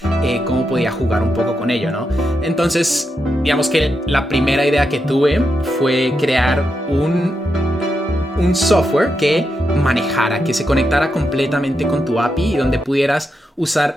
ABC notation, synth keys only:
X:1
M:4/4
L:1/16
Q:"Swing 16ths" 1/4=112
K:Em
V:1 name="Synth keys"
[G,EFde]6- [G,EFde] z [G,EFd]2 [G,EFd]6 | [CEFd]6- [CEFd] z [CEFc]2 [CEFd]6 | [CEFd]6- [CEFd] z [CEFd]2 [CEFB]6 | [G,EFd]6- [G,EFd] z [G,EFd]2 [G,EFd]6 |
[G,EFe]6- [G,EFe] z [G,EFd]2 [G,EFd]6 | [CEFd]6- [CEFd] z [CEFd]2 [Ad] [Be]2 [cf] [Be] z |]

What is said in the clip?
eh, cómo podía jugar un poco con ello, ¿no? Entonces, digamos que la primera idea que tuve fue crear un, un software que manejara, que se conectara completamente con tu API y donde pudieras usar